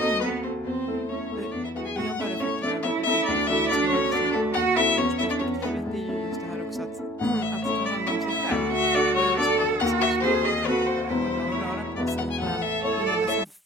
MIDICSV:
0, 0, Header, 1, 4, 480
1, 0, Start_track
1, 0, Key_signature, 3, "major"
1, 0, Tempo, 439560
1, 714, Time_signature, 3, 2, 24, 8
1, 2640, Tempo, 426743
1, 5520, Tempo, 444115
1, 8400, Tempo, 433213
1, 14833, End_track
2, 0, Start_track
2, 0, Title_t, "Violin"
2, 0, Program_c, 0, 40
2, 0, Note_on_c, 0, 75, 127
2, 222, Note_off_c, 0, 75, 0
2, 228, Note_on_c, 0, 71, 94
2, 316, Note_off_c, 0, 71, 0
2, 474, Note_on_c, 0, 72, 80
2, 561, Note_off_c, 0, 72, 0
2, 707, Note_on_c, 0, 72, 84
2, 1194, Note_on_c, 0, 73, 72
2, 1210, Note_off_c, 0, 72, 0
2, 1657, Note_on_c, 0, 74, 79
2, 1674, Note_off_c, 0, 73, 0
2, 1787, Note_off_c, 0, 74, 0
2, 1799, Note_on_c, 0, 76, 62
2, 1846, Note_off_c, 0, 76, 0
2, 1921, Note_on_c, 0, 78, 90
2, 1968, Note_off_c, 0, 78, 0
2, 2026, Note_on_c, 0, 80, 80
2, 2140, Note_on_c, 0, 78, 95
2, 2156, Note_off_c, 0, 80, 0
2, 2412, Note_on_c, 0, 76, 93
2, 2429, Note_off_c, 0, 78, 0
2, 2627, Note_on_c, 0, 73, 105
2, 2643, Note_off_c, 0, 76, 0
2, 2865, Note_off_c, 0, 73, 0
2, 2871, Note_on_c, 0, 74, 109
2, 2961, Note_off_c, 0, 74, 0
2, 3104, Note_on_c, 0, 76, 102
2, 3194, Note_off_c, 0, 76, 0
2, 3334, Note_on_c, 0, 76, 127
2, 3573, Note_off_c, 0, 76, 0
2, 3579, Note_on_c, 0, 74, 111
2, 3826, Note_on_c, 0, 76, 127
2, 3843, Note_off_c, 0, 74, 0
2, 4061, Note_off_c, 0, 76, 0
2, 4068, Note_on_c, 0, 74, 121
2, 4287, Note_off_c, 0, 74, 0
2, 4294, Note_on_c, 0, 73, 118
2, 4549, Note_on_c, 0, 74, 120
2, 4566, Note_off_c, 0, 73, 0
2, 4775, Note_off_c, 0, 74, 0
2, 4781, Note_on_c, 0, 69, 111
2, 4871, Note_off_c, 0, 69, 0
2, 5026, Note_on_c, 0, 78, 118
2, 5116, Note_off_c, 0, 78, 0
2, 5279, Note_on_c, 0, 76, 127
2, 5522, Note_on_c, 0, 73, 113
2, 5538, Note_off_c, 0, 76, 0
2, 5739, Note_off_c, 0, 73, 0
2, 5745, Note_on_c, 0, 76, 113
2, 5794, Note_off_c, 0, 76, 0
2, 5869, Note_on_c, 0, 74, 92
2, 5917, Note_off_c, 0, 74, 0
2, 5968, Note_on_c, 0, 73, 88
2, 6054, Note_off_c, 0, 73, 0
2, 6218, Note_on_c, 0, 71, 96
2, 6305, Note_off_c, 0, 71, 0
2, 6451, Note_on_c, 0, 69, 76
2, 7645, Note_off_c, 0, 69, 0
2, 7917, Note_on_c, 0, 78, 92
2, 8160, Note_on_c, 0, 76, 104
2, 8177, Note_off_c, 0, 78, 0
2, 8394, Note_off_c, 0, 76, 0
2, 8400, Note_on_c, 0, 73, 112
2, 8628, Note_off_c, 0, 73, 0
2, 8635, Note_on_c, 0, 74, 109
2, 8724, Note_off_c, 0, 74, 0
2, 8871, Note_on_c, 0, 76, 112
2, 8960, Note_off_c, 0, 76, 0
2, 9117, Note_on_c, 0, 76, 108
2, 9365, Note_on_c, 0, 74, 102
2, 9382, Note_off_c, 0, 76, 0
2, 9593, Note_off_c, 0, 74, 0
2, 9600, Note_on_c, 0, 76, 127
2, 9842, Note_on_c, 0, 74, 123
2, 9859, Note_off_c, 0, 76, 0
2, 10068, Note_off_c, 0, 74, 0
2, 10075, Note_on_c, 0, 73, 127
2, 10309, Note_off_c, 0, 73, 0
2, 10315, Note_on_c, 0, 74, 127
2, 10553, Note_off_c, 0, 74, 0
2, 10559, Note_on_c, 0, 69, 127
2, 10647, Note_off_c, 0, 69, 0
2, 10792, Note_on_c, 0, 78, 124
2, 10880, Note_off_c, 0, 78, 0
2, 11025, Note_on_c, 0, 76, 127
2, 11114, Note_off_c, 0, 76, 0
2, 11242, Note_on_c, 0, 72, 127
2, 11516, Note_on_c, 0, 75, 119
2, 11533, Note_off_c, 0, 72, 0
2, 11751, Note_on_c, 0, 71, 118
2, 11768, Note_off_c, 0, 75, 0
2, 11973, Note_on_c, 0, 72, 104
2, 11990, Note_off_c, 0, 71, 0
2, 12198, Note_off_c, 0, 72, 0
2, 12205, Note_on_c, 0, 72, 108
2, 12699, Note_on_c, 0, 73, 88
2, 12715, Note_off_c, 0, 72, 0
2, 13176, Note_off_c, 0, 73, 0
2, 13183, Note_on_c, 0, 74, 97
2, 13233, Note_off_c, 0, 74, 0
2, 13311, Note_on_c, 0, 76, 104
2, 13360, Note_off_c, 0, 76, 0
2, 13428, Note_on_c, 0, 78, 97
2, 13477, Note_off_c, 0, 78, 0
2, 13573, Note_on_c, 0, 80, 99
2, 13670, Note_off_c, 0, 80, 0
2, 13677, Note_on_c, 0, 78, 93
2, 13917, Note_on_c, 0, 76, 105
2, 13934, Note_off_c, 0, 78, 0
2, 14151, Note_off_c, 0, 76, 0
2, 14158, Note_on_c, 0, 73, 103
2, 14393, Note_off_c, 0, 73, 0
2, 14405, Note_on_c, 0, 74, 119
2, 14493, Note_off_c, 0, 74, 0
2, 14640, Note_on_c, 0, 76, 114
2, 14833, Note_off_c, 0, 76, 0
2, 14833, End_track
3, 0, Start_track
3, 0, Title_t, "Cello"
3, 0, Program_c, 1, 42
3, 0, Note_on_c, 1, 63, 93
3, 228, Note_off_c, 1, 63, 0
3, 235, Note_on_c, 1, 59, 91
3, 465, Note_off_c, 1, 59, 0
3, 471, Note_on_c, 1, 60, 70
3, 559, Note_off_c, 1, 60, 0
3, 705, Note_on_c, 1, 60, 91
3, 1183, Note_off_c, 1, 60, 0
3, 1197, Note_on_c, 1, 61, 64
3, 1664, Note_on_c, 1, 62, 62
3, 1680, Note_off_c, 1, 61, 0
3, 1798, Note_on_c, 1, 64, 56
3, 1815, Note_off_c, 1, 62, 0
3, 1918, Note_off_c, 1, 64, 0
3, 1924, Note_on_c, 1, 66, 71
3, 2028, Note_off_c, 1, 66, 0
3, 2035, Note_on_c, 1, 68, 72
3, 2084, Note_off_c, 1, 68, 0
3, 2153, Note_on_c, 1, 66, 104
3, 2240, Note_off_c, 1, 66, 0
3, 2393, Note_on_c, 1, 64, 69
3, 2481, Note_off_c, 1, 64, 0
3, 2626, Note_on_c, 1, 61, 96
3, 2716, Note_off_c, 1, 61, 0
3, 2880, Note_on_c, 1, 62, 77
3, 3112, Note_off_c, 1, 62, 0
3, 3119, Note_on_c, 1, 64, 94
3, 3352, Note_off_c, 1, 64, 0
3, 3359, Note_on_c, 1, 64, 102
3, 3613, Note_on_c, 1, 62, 110
3, 3630, Note_off_c, 1, 64, 0
3, 3845, Note_off_c, 1, 62, 0
3, 3852, Note_on_c, 1, 64, 102
3, 4093, Note_on_c, 1, 62, 118
3, 4110, Note_off_c, 1, 64, 0
3, 4333, Note_on_c, 1, 61, 106
3, 4350, Note_off_c, 1, 62, 0
3, 4570, Note_on_c, 1, 62, 106
3, 4587, Note_off_c, 1, 61, 0
3, 4798, Note_on_c, 1, 57, 106
3, 4815, Note_off_c, 1, 62, 0
3, 5023, Note_off_c, 1, 57, 0
3, 5030, Note_on_c, 1, 66, 124
3, 5267, Note_on_c, 1, 64, 102
3, 5284, Note_off_c, 1, 66, 0
3, 5502, Note_on_c, 1, 61, 102
3, 5519, Note_off_c, 1, 64, 0
3, 5746, Note_on_c, 1, 64, 93
3, 5762, Note_off_c, 1, 61, 0
3, 5863, Note_off_c, 1, 64, 0
3, 5869, Note_on_c, 1, 62, 80
3, 5978, Note_on_c, 1, 61, 90
3, 5994, Note_off_c, 1, 62, 0
3, 6225, Note_off_c, 1, 61, 0
3, 6233, Note_on_c, 1, 59, 79
3, 6319, Note_off_c, 1, 59, 0
3, 6479, Note_on_c, 1, 57, 69
3, 7660, Note_off_c, 1, 57, 0
3, 8403, Note_on_c, 1, 64, 92
3, 9364, Note_on_c, 1, 66, 118
3, 9380, Note_off_c, 1, 64, 0
3, 10320, Note_on_c, 1, 69, 116
3, 10336, Note_off_c, 1, 66, 0
3, 10796, Note_on_c, 1, 66, 123
3, 10812, Note_off_c, 1, 69, 0
3, 11270, Note_on_c, 1, 68, 107
3, 11287, Note_off_c, 1, 66, 0
3, 11737, Note_off_c, 1, 68, 0
3, 11743, Note_on_c, 1, 66, 95
3, 12223, Note_on_c, 1, 64, 86
3, 12239, Note_off_c, 1, 66, 0
3, 13433, Note_off_c, 1, 64, 0
3, 13670, Note_on_c, 1, 69, 118
3, 14833, Note_off_c, 1, 69, 0
3, 14833, End_track
4, 0, Start_track
4, 0, Title_t, "Grand piano"
4, 0, Program_c, 2, 0
4, 0, Control_c, 2, 64, 127
4, 0, Note_on_c, 2, 39, 104
4, 0, Note_on_c, 2, 60, 64
4, 0, Note_on_c, 2, 66, 60
4, 0, Note_on_c, 2, 69, 71
4, 3, Note_off_c, 2, 60, 0
4, 3, Note_on_c, 2, 60, 55
4, 6, Note_off_c, 2, 66, 0
4, 6, Note_on_c, 2, 66, 57
4, 11, Note_off_c, 2, 69, 0
4, 11, Note_on_c, 2, 69, 70
4, 214, Note_off_c, 2, 60, 0
4, 216, Note_off_c, 2, 66, 0
4, 219, Note_off_c, 2, 69, 0
4, 239, Note_on_c, 2, 60, 58
4, 244, Note_on_c, 2, 66, 57
4, 248, Note_on_c, 2, 69, 63
4, 452, Note_off_c, 2, 60, 0
4, 454, Note_off_c, 2, 66, 0
4, 457, Note_off_c, 2, 69, 0
4, 478, Note_on_c, 2, 60, 55
4, 488, Note_on_c, 2, 66, 56
4, 489, Note_on_c, 2, 69, 61
4, 693, Note_off_c, 2, 60, 0
4, 698, Note_off_c, 2, 66, 0
4, 699, Note_off_c, 2, 69, 0
4, 705, Note_on_c, 2, 40, 67
4, 735, Control_c, 2, 64, 0
4, 743, Note_off_c, 2, 39, 0
4, 924, Control_c, 2, 64, 127
4, 944, Note_off_c, 2, 40, 0
4, 954, Note_on_c, 2, 57, 45
4, 955, Note_on_c, 2, 64, 53
4, 963, Note_on_c, 2, 69, 58
4, 1172, Note_off_c, 2, 57, 0
4, 1173, Note_off_c, 2, 64, 0
4, 1177, Note_off_c, 2, 69, 0
4, 1202, Note_on_c, 2, 57, 40
4, 1205, Note_on_c, 2, 64, 49
4, 1205, Note_on_c, 2, 69, 51
4, 1416, Note_off_c, 2, 57, 0
4, 1418, Note_off_c, 2, 64, 0
4, 1418, Note_off_c, 2, 69, 0
4, 1437, Note_on_c, 2, 57, 44
4, 1445, Note_on_c, 2, 64, 46
4, 1448, Note_on_c, 2, 69, 45
4, 1653, Note_off_c, 2, 57, 0
4, 1657, Note_off_c, 2, 64, 0
4, 1659, Note_off_c, 2, 69, 0
4, 1674, Note_on_c, 2, 40, 67
4, 1700, Control_c, 2, 64, 0
4, 1854, Control_c, 2, 64, 127
4, 1909, Note_off_c, 2, 40, 0
4, 1912, Note_on_c, 2, 59, 47
4, 1917, Note_on_c, 2, 64, 45
4, 1924, Note_on_c, 2, 68, 50
4, 2132, Note_off_c, 2, 59, 0
4, 2135, Note_off_c, 2, 64, 0
4, 2138, Note_off_c, 2, 68, 0
4, 2170, Note_on_c, 2, 45, 80
4, 2180, Control_c, 2, 64, 0
4, 2390, Control_c, 2, 64, 127
4, 2396, Note_on_c, 2, 61, 58
4, 2399, Note_off_c, 2, 45, 0
4, 2401, Note_on_c, 2, 64, 67
4, 2407, Note_on_c, 2, 69, 58
4, 2613, Note_off_c, 2, 61, 0
4, 2616, Note_off_c, 2, 64, 0
4, 2619, Note_off_c, 2, 69, 0
4, 2641, Note_on_c, 2, 61, 54
4, 2644, Note_on_c, 2, 64, 58
4, 2650, Note_on_c, 2, 69, 54
4, 2859, Note_off_c, 2, 61, 0
4, 2861, Note_off_c, 2, 64, 0
4, 2864, Note_off_c, 2, 69, 0
4, 2883, Note_on_c, 2, 61, 52
4, 2885, Note_on_c, 2, 64, 65
4, 2893, Note_on_c, 2, 69, 63
4, 3100, Note_off_c, 2, 61, 0
4, 3101, Note_off_c, 2, 64, 0
4, 3105, Note_off_c, 2, 69, 0
4, 3120, Note_on_c, 2, 61, 63
4, 3125, Note_on_c, 2, 64, 63
4, 3130, Note_on_c, 2, 69, 74
4, 3338, Note_off_c, 2, 61, 0
4, 3341, Note_off_c, 2, 64, 0
4, 3343, Note_off_c, 2, 69, 0
4, 3371, Note_on_c, 2, 61, 64
4, 3380, Note_on_c, 2, 64, 64
4, 3380, Note_on_c, 2, 69, 73
4, 3584, Note_off_c, 2, 61, 0
4, 3589, Note_off_c, 2, 64, 0
4, 3589, Note_off_c, 2, 69, 0
4, 3612, Note_on_c, 2, 38, 96
4, 3627, Control_c, 2, 64, 0
4, 3798, Control_c, 2, 64, 127
4, 3841, Note_off_c, 2, 38, 0
4, 3845, Note_on_c, 2, 62, 84
4, 3848, Note_on_c, 2, 66, 77
4, 3853, Note_on_c, 2, 69, 88
4, 4060, Note_off_c, 2, 62, 0
4, 4062, Note_off_c, 2, 66, 0
4, 4065, Note_off_c, 2, 69, 0
4, 4090, Note_on_c, 2, 62, 72
4, 4097, Note_on_c, 2, 66, 66
4, 4100, Note_on_c, 2, 69, 67
4, 4303, Note_off_c, 2, 62, 0
4, 4307, Note_off_c, 2, 66, 0
4, 4309, Note_off_c, 2, 69, 0
4, 4325, Note_on_c, 2, 62, 67
4, 4332, Note_on_c, 2, 66, 73
4, 4336, Note_on_c, 2, 69, 82
4, 4540, Note_off_c, 2, 62, 0
4, 4544, Note_off_c, 2, 66, 0
4, 4546, Note_off_c, 2, 69, 0
4, 4565, Note_on_c, 2, 62, 82
4, 4575, Note_on_c, 2, 66, 69
4, 4575, Note_on_c, 2, 69, 79
4, 4778, Note_off_c, 2, 62, 0
4, 4784, Note_off_c, 2, 66, 0
4, 4784, Note_off_c, 2, 69, 0
4, 4798, Note_on_c, 2, 62, 73
4, 4804, Note_on_c, 2, 66, 78
4, 4805, Note_on_c, 2, 69, 79
4, 5014, Note_off_c, 2, 62, 0
4, 5017, Note_off_c, 2, 66, 0
4, 5018, Note_off_c, 2, 69, 0
4, 5045, Note_on_c, 2, 39, 93
4, 5060, Control_c, 2, 64, 0
4, 5251, Control_c, 2, 64, 127
4, 5274, Note_off_c, 2, 39, 0
4, 5281, Note_on_c, 2, 60, 71
4, 5284, Note_on_c, 2, 66, 70
4, 5286, Note_on_c, 2, 69, 81
4, 5497, Note_off_c, 2, 60, 0
4, 5498, Note_off_c, 2, 66, 0
4, 5500, Note_off_c, 2, 69, 0
4, 5518, Note_on_c, 2, 40, 91
4, 5542, Control_c, 2, 64, 0
4, 5689, Control_c, 2, 64, 127
4, 5746, Note_off_c, 2, 40, 0
4, 5759, Note_on_c, 2, 64, 63
4, 5760, Note_on_c, 2, 61, 63
4, 5764, Note_on_c, 2, 69, 70
4, 5970, Note_off_c, 2, 64, 0
4, 5971, Note_off_c, 2, 61, 0
4, 5974, Note_off_c, 2, 69, 0
4, 5993, Note_on_c, 2, 40, 81
4, 6011, Control_c, 2, 64, 0
4, 6172, Control_c, 2, 64, 127
4, 6225, Note_off_c, 2, 40, 0
4, 6236, Note_on_c, 2, 62, 51
4, 6239, Note_on_c, 2, 64, 61
4, 6241, Note_on_c, 2, 68, 58
4, 6451, Note_off_c, 2, 62, 0
4, 6453, Note_off_c, 2, 64, 0
4, 6454, Note_off_c, 2, 68, 0
4, 6471, Note_on_c, 2, 45, 65
4, 6495, Control_c, 2, 64, 0
4, 6673, Control_c, 2, 64, 127
4, 6706, Note_off_c, 2, 45, 0
4, 6716, Note_on_c, 2, 61, 49
4, 6721, Note_on_c, 2, 64, 55
4, 6729, Note_on_c, 2, 69, 50
4, 6932, Note_off_c, 2, 61, 0
4, 6936, Note_off_c, 2, 64, 0
4, 6940, Note_off_c, 2, 69, 0
4, 6969, Note_on_c, 2, 61, 41
4, 6970, Note_on_c, 2, 64, 48
4, 6978, Note_on_c, 2, 69, 48
4, 7181, Note_off_c, 2, 61, 0
4, 7181, Note_off_c, 2, 64, 0
4, 7186, Note_off_c, 2, 69, 0
4, 7203, Note_on_c, 2, 61, 44
4, 7208, Note_on_c, 2, 64, 46
4, 7214, Note_on_c, 2, 69, 47
4, 7418, Note_off_c, 2, 61, 0
4, 7421, Note_off_c, 2, 64, 0
4, 7424, Note_off_c, 2, 69, 0
4, 7439, Note_on_c, 2, 61, 45
4, 7443, Note_on_c, 2, 64, 43
4, 7447, Note_on_c, 2, 69, 50
4, 7656, Note_off_c, 2, 61, 0
4, 7659, Note_off_c, 2, 64, 0
4, 7661, Note_off_c, 2, 69, 0
4, 7690, Note_on_c, 2, 61, 49
4, 7693, Note_on_c, 2, 64, 46
4, 7699, Note_on_c, 2, 69, 55
4, 7902, Note_off_c, 2, 61, 0
4, 7904, Note_off_c, 2, 64, 0
4, 7907, Note_off_c, 2, 69, 0
4, 7928, Note_on_c, 2, 33, 81
4, 7933, Note_on_c, 2, 45, 90
4, 7943, Control_c, 2, 64, 0
4, 8143, Control_c, 2, 64, 127
4, 8408, Note_on_c, 2, 61, 63
4, 8418, Note_on_c, 2, 64, 57
4, 8420, Note_on_c, 2, 69, 64
4, 8839, Note_off_c, 2, 61, 0
4, 8844, Note_off_c, 2, 64, 0
4, 8845, Note_off_c, 2, 69, 0
4, 8882, Note_on_c, 2, 64, 62
4, 8885, Note_on_c, 2, 61, 67
4, 8892, Note_on_c, 2, 69, 70
4, 9318, Note_off_c, 2, 64, 0
4, 9319, Note_off_c, 2, 61, 0
4, 9320, Note_off_c, 2, 33, 0
4, 9323, Note_off_c, 2, 45, 0
4, 9323, Note_off_c, 2, 69, 0
4, 9360, Note_on_c, 2, 38, 107
4, 9360, Note_on_c, 2, 50, 84
4, 9381, Control_c, 2, 64, 0
4, 9535, Control_c, 2, 64, 127
4, 9844, Note_on_c, 2, 62, 74
4, 9851, Note_on_c, 2, 66, 78
4, 9856, Note_on_c, 2, 69, 88
4, 10277, Note_off_c, 2, 62, 0
4, 10281, Note_off_c, 2, 66, 0
4, 10283, Note_off_c, 2, 69, 0
4, 10325, Note_on_c, 2, 66, 81
4, 10326, Note_on_c, 2, 62, 90
4, 10330, Note_on_c, 2, 69, 91
4, 10757, Note_off_c, 2, 38, 0
4, 10757, Note_off_c, 2, 50, 0
4, 10758, Note_off_c, 2, 62, 0
4, 10758, Note_off_c, 2, 66, 0
4, 10760, Note_off_c, 2, 69, 0
4, 10803, Note_on_c, 2, 39, 115
4, 10803, Note_on_c, 2, 51, 94
4, 10823, Control_c, 2, 64, 0
4, 10987, Control_c, 2, 64, 127
4, 11281, Note_on_c, 2, 60, 80
4, 11288, Note_on_c, 2, 66, 71
4, 11291, Note_on_c, 2, 69, 78
4, 11705, Note_off_c, 2, 60, 0
4, 11708, Note_off_c, 2, 66, 0
4, 11710, Note_off_c, 2, 69, 0
4, 11757, Note_on_c, 2, 60, 74
4, 11767, Note_on_c, 2, 66, 77
4, 11770, Note_on_c, 2, 69, 74
4, 12181, Note_off_c, 2, 39, 0
4, 12181, Note_off_c, 2, 51, 0
4, 12184, Note_off_c, 2, 60, 0
4, 12189, Note_off_c, 2, 66, 0
4, 12190, Note_off_c, 2, 69, 0
4, 12229, Note_on_c, 2, 28, 81
4, 12231, Note_on_c, 2, 40, 93
4, 12244, Control_c, 2, 64, 0
4, 12410, Control_c, 2, 64, 127
4, 12710, Note_on_c, 2, 57, 53
4, 12714, Note_on_c, 2, 64, 52
4, 12720, Note_on_c, 2, 69, 59
4, 13148, Note_off_c, 2, 57, 0
4, 13151, Note_off_c, 2, 64, 0
4, 13153, Note_off_c, 2, 69, 0
4, 13164, Note_off_c, 2, 28, 0
4, 13165, Note_off_c, 2, 40, 0
4, 13197, Note_on_c, 2, 28, 71
4, 13197, Note_on_c, 2, 40, 77
4, 13197, Note_on_c, 2, 56, 55
4, 13202, Note_on_c, 2, 64, 59
4, 13208, Note_on_c, 2, 71, 62
4, 13209, Control_c, 2, 64, 0
4, 13395, Control_c, 2, 64, 127
4, 13636, Note_off_c, 2, 56, 0
4, 13638, Note_off_c, 2, 64, 0
4, 13641, Note_off_c, 2, 71, 0
4, 13665, Note_off_c, 2, 28, 0
4, 13666, Note_off_c, 2, 40, 0
4, 13683, Note_on_c, 2, 45, 84
4, 13686, Note_on_c, 2, 33, 80
4, 13697, Control_c, 2, 64, 0
4, 13904, Control_c, 2, 64, 127
4, 14158, Note_on_c, 2, 57, 60
4, 14164, Note_on_c, 2, 64, 66
4, 14164, Note_on_c, 2, 73, 65
4, 14593, Note_off_c, 2, 57, 0
4, 14596, Note_off_c, 2, 64, 0
4, 14596, Note_off_c, 2, 73, 0
4, 14640, Note_on_c, 2, 57, 62
4, 14645, Note_on_c, 2, 64, 75
4, 14649, Note_on_c, 2, 73, 72
4, 14833, Note_off_c, 2, 33, 0
4, 14833, Note_off_c, 2, 45, 0
4, 14833, Note_off_c, 2, 57, 0
4, 14833, Note_off_c, 2, 64, 0
4, 14833, Note_off_c, 2, 73, 0
4, 14833, End_track
0, 0, End_of_file